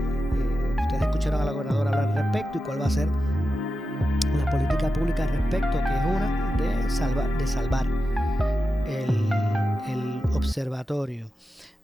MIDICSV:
0, 0, Header, 1, 4, 480
1, 0, Start_track
1, 0, Key_signature, -4, "major"
1, 0, Tempo, 461538
1, 1050, Time_signature, 4, 2, 24, 8
1, 10949, End_track
2, 0, Start_track
2, 0, Title_t, "Synth pluck"
2, 0, Program_c, 0, 84
2, 812, Note_on_c, 0, 80, 77
2, 1039, Note_off_c, 0, 80, 0
2, 1062, Note_on_c, 0, 75, 90
2, 1975, Note_off_c, 0, 75, 0
2, 2005, Note_on_c, 0, 77, 91
2, 2236, Note_off_c, 0, 77, 0
2, 2251, Note_on_c, 0, 79, 84
2, 2929, Note_off_c, 0, 79, 0
2, 4650, Note_on_c, 0, 77, 74
2, 4878, Note_off_c, 0, 77, 0
2, 4888, Note_on_c, 0, 75, 105
2, 5808, Note_off_c, 0, 75, 0
2, 5851, Note_on_c, 0, 77, 87
2, 6079, Note_off_c, 0, 77, 0
2, 6088, Note_on_c, 0, 79, 79
2, 6768, Note_off_c, 0, 79, 0
2, 8491, Note_on_c, 0, 80, 72
2, 8719, Note_off_c, 0, 80, 0
2, 8742, Note_on_c, 0, 75, 89
2, 9655, Note_off_c, 0, 75, 0
2, 9686, Note_on_c, 0, 77, 97
2, 9916, Note_off_c, 0, 77, 0
2, 9931, Note_on_c, 0, 79, 82
2, 10609, Note_off_c, 0, 79, 0
2, 10949, End_track
3, 0, Start_track
3, 0, Title_t, "Ambient pad"
3, 0, Program_c, 1, 92
3, 0, Note_on_c, 1, 51, 82
3, 0, Note_on_c, 1, 58, 76
3, 0, Note_on_c, 1, 61, 74
3, 0, Note_on_c, 1, 65, 75
3, 0, Note_on_c, 1, 67, 89
3, 1011, Note_off_c, 1, 61, 0
3, 1012, Note_off_c, 1, 51, 0
3, 1012, Note_off_c, 1, 58, 0
3, 1012, Note_off_c, 1, 65, 0
3, 1050, Note_on_c, 1, 56, 82
3, 1051, Note_on_c, 1, 60, 75
3, 2928, Note_off_c, 1, 67, 0
3, 2970, Note_on_c, 1, 49, 82
3, 2972, Note_on_c, 1, 63, 75
3, 2972, Note_on_c, 1, 65, 90
3, 4852, Note_off_c, 1, 56, 0
3, 4853, Note_off_c, 1, 60, 0
3, 4871, Note_off_c, 1, 49, 0
3, 4872, Note_off_c, 1, 63, 0
3, 4892, Note_on_c, 1, 58, 74
3, 4892, Note_on_c, 1, 67, 86
3, 4893, Note_on_c, 1, 51, 81
3, 4894, Note_on_c, 1, 61, 75
3, 8690, Note_off_c, 1, 65, 0
3, 8693, Note_off_c, 1, 51, 0
3, 8693, Note_off_c, 1, 58, 0
3, 8694, Note_off_c, 1, 61, 0
3, 8730, Note_on_c, 1, 56, 81
3, 8731, Note_on_c, 1, 60, 77
3, 10610, Note_off_c, 1, 67, 0
3, 10631, Note_off_c, 1, 56, 0
3, 10652, Note_on_c, 1, 49, 80
3, 10653, Note_on_c, 1, 56, 72
3, 10653, Note_on_c, 1, 63, 72
3, 10653, Note_on_c, 1, 65, 89
3, 10949, Note_off_c, 1, 49, 0
3, 10949, Note_off_c, 1, 56, 0
3, 10949, Note_off_c, 1, 60, 0
3, 10949, Note_off_c, 1, 63, 0
3, 10949, Note_off_c, 1, 65, 0
3, 10949, End_track
4, 0, Start_track
4, 0, Title_t, "808-style bass"
4, 0, Program_c, 2, 38
4, 0, Note_on_c, 2, 27, 113
4, 289, Note_off_c, 2, 27, 0
4, 331, Note_on_c, 2, 27, 111
4, 811, Note_on_c, 2, 39, 102
4, 826, Note_off_c, 2, 27, 0
4, 930, Note_on_c, 2, 27, 98
4, 946, Note_off_c, 2, 39, 0
4, 1044, Note_off_c, 2, 27, 0
4, 1051, Note_on_c, 2, 32, 110
4, 1512, Note_off_c, 2, 32, 0
4, 1770, Note_on_c, 2, 44, 100
4, 2462, Note_off_c, 2, 44, 0
4, 2969, Note_on_c, 2, 37, 104
4, 3449, Note_on_c, 2, 41, 103
4, 3464, Note_off_c, 2, 37, 0
4, 3570, Note_on_c, 2, 37, 102
4, 3586, Note_off_c, 2, 41, 0
4, 3684, Note_off_c, 2, 37, 0
4, 4170, Note_on_c, 2, 37, 102
4, 4861, Note_off_c, 2, 37, 0
4, 4890, Note_on_c, 2, 27, 111
4, 5581, Note_off_c, 2, 27, 0
4, 5610, Note_on_c, 2, 27, 107
4, 6769, Note_off_c, 2, 27, 0
4, 6810, Note_on_c, 2, 27, 110
4, 7969, Note_off_c, 2, 27, 0
4, 8011, Note_on_c, 2, 27, 105
4, 8492, Note_on_c, 2, 39, 94
4, 8507, Note_off_c, 2, 27, 0
4, 8612, Note_on_c, 2, 27, 103
4, 8627, Note_off_c, 2, 39, 0
4, 8725, Note_off_c, 2, 27, 0
4, 8730, Note_on_c, 2, 32, 113
4, 9191, Note_off_c, 2, 32, 0
4, 9450, Note_on_c, 2, 44, 105
4, 10142, Note_off_c, 2, 44, 0
4, 10652, Note_on_c, 2, 37, 103
4, 10949, Note_off_c, 2, 37, 0
4, 10949, End_track
0, 0, End_of_file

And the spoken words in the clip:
ustedes escucharon a la gobernadora hablar al respecto y cuál va a ser la política pública al respecto, que es una de salvar, de salvar el, el observatorio.